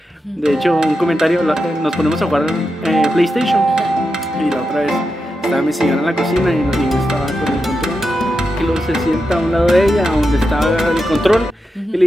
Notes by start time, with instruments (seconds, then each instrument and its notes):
0.45 nylon-string guitar C3 E3 G3 C4 E4, cuban tres C4, high timbale
0.83 nylon-string guitar E3 G3 C4 E4, cuban tres G4, high timbale, low timbale, claves
1.01 nylon-string guitar E3 G3 C4 E4, cuban tres E4
1.19 muted nylon-string guitar stroke, high timbale, claves
1.38 nylon-string guitar E3 G3 C4 E4, cuban tres C4
1.57 nylon-string guitar E3 G3 C4 E4, cuban tres E4, high timbale, low timbale
1.75 cuban tres A4
1.93 nylon-string guitar F2 C3 F3 A3 C4 F4, high timbale, claves
2.12 cuban tres C5, high timbale
2.30 nylon-string guitar F3 A3 C4 F4, low timbale
2.48 nylon-string guitar C3 F3 A3 C4 F4, cuban tres A4, high timbale, claves
2.67 muted nylon-string guitar stroke
2.85 nylon-string guitar C3 F3 A3 C4 F4, cuban tres C4, high timbale
3.04 nylon-string guitar F3 A3 C4 F4, cuban tres F4, high timbale, low timbale, claves
3.41 nylon-string guitar C3 E3 G3 C4 E4, cuban tres C4, high timbale
3.78 nylon-string guitar E3 G3 C4 E4, cuban tres G4, high timbale, low timbale, claves
3.96 nylon-string guitar E3 G3 C4 E4, cuban tres E4
4.14 muted nylon-string guitar stroke, high timbale, claves
4.33 nylon-string guitar E3 G3 C4 E4, cuban tres C4
4.52 nylon-string guitar E3 G3 C4 E4, cuban tres E4, high timbale, low timbale
4.70 cuban tres A4
4.88 nylon-string guitar F3 A3 C4, cuban tres C4 F4 A4, high timbale, claves
5.44 nylon-string guitar F3 A3 C4, cuban tres C4 F4 A4, high timbale, claves
5.80 nylon-string guitar F3 A3 C4, cuban tres C4 F4 A4, high timbale, claves
6.18 nylon-string guitar F3 A3 C4, cuban tres C4 F4 A4, high timbale, claves
6.36 upright bass C2, nylon-string guitar C3 E3 G3 C4 E4, cuban tres C4, high bongo, high conga, high timbale
6.55 high conga
6.64 upright bass C2
6.73 nylon-string guitar E3 G3 C4 E4, cuban tres G4 A4, high bongo, high conga, high timbale, low timbale, claves
6.91 upright bass C2, nylon-string guitar E3 G3 C4 E4, cuban tres G4, high conga
7.10 cuban tres E4, muted nylon-string guitar stroke, high bongo, high conga, high timbale, claves
7.19 upright bass G2
7.28 nylon-string guitar E3 G3 C4 E4, cuban tres G4, high conga
7.47 nylon-string guitar E3 G3 C4 E4, high bongo, low bongo, high conga, high timbale, low timbale
7.56 upright bass C2
7.64 upright bass A1, cuban tres A4, high conga
7.83 upright bass G1, nylon-string guitar G3 B3 F4, cuban tres G4, high bongo, high conga, high timbale, claves
8.02 cuban tres F4 B4, high conga, high timbale
8.11 upright bass G1
8.20 nylon-string guitar G3 B3 F4, high bongo, high conga, low timbale
8.39 upright bass G1, nylon-string guitar B3 F4, cuban tres B4, high bongo, high conga, high timbale, claves
8.57 cuban tres F4, muted nylon-string guitar stroke, high bongo, high conga
8.66 upright bass D2
8.76 cuban tres B3, nylon-string guitar B3 F4, high bongo, high conga, high timbale
8.94 nylon-string guitar G3 B3 F4, high bongo, low bongo, high conga, high timbale, low timbale, claves
9.03 upright bass G1
9.13 upright bass C2, cuban tres D5, high bongo, high conga
9.31 upright bass D2, nylon-string guitar D3 A3 D4 E4, cuban tres D4, high bongo, high conga, high timbale
9.50 high conga
9.58 upright bass D2
9.68 nylon-string guitar D3 A3 D4 E4, cuban tres B4 D5, high bongo, high conga, high timbale, low timbale, claves
9.86 upright bass D2, nylon-string guitar A3 D4 E4, cuban tres A4, high conga
10.05 cuban tres A4, muted nylon-string guitar stroke, high bongo, high conga, high timbale, claves
10.14 upright bass A1
10.23 nylon-string guitar A3 D4 E4, cuban tres A4 D5, high conga
10.41 nylon-string guitar D3 A3 D4 E4, high bongo, low bongo, high conga, high timbale, low timbale
10.50 upright bass D2
10.60 upright bass A1, cuban tres B3 C5, high conga
10.78 upright bass G1, nylon-string guitar G3 B3 F4, cuban tres B4, high bongo, high conga, high timbale, claves
10.97 cuban tres F4 D5, high conga, high timbale
11.06 upright bass G1
11.15 nylon-string guitar G3 B3 F4, high bongo, high conga, low timbale
11.33 upright bass G1, nylon-string guitar B3 F4, cuban tres B4, high bongo, high conga, high timbale, claves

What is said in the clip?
De hecho, un comentario, eh, nos ponemos a jugar PlayStation. Y la otra vez estaba mi señora en la cocina y, y yo estaba con el control y luego se sienta a un lado de ella, donde está el control, y le